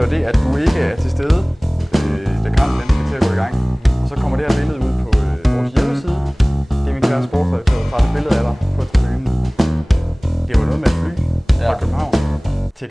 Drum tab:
CC |----------------|x---------------|----------------|x---------------|
HH |o-o-o-o-o-o-o-o-|--o-o-o-o-o-o-o-|o-o-o-o-o-o-o-o-|--o-o-o-o-o-o-o-|
SD |---oo------oo---|---oo-------o---|----o--o----o---|---oo--o---oo---|
BD |--o-o---o-------|o-o-----o-------|o-o-o---o-------|o-o-----o-----o-|

CC |----------------|
HH |o-o-o-o-o-o-o-o-|
SD |---oo------oo---|
BD |--o-o---o-------|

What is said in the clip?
jo det, at du ikke er til stede, øh, da kampen den skal til at gå i gang. Mm. Og så kommer det her billede ud på øh, vores hjemmeside. Det er min kære sportsredaktør, der tager det billede af dig på tribunen. Det var noget med et fly ja. fra København til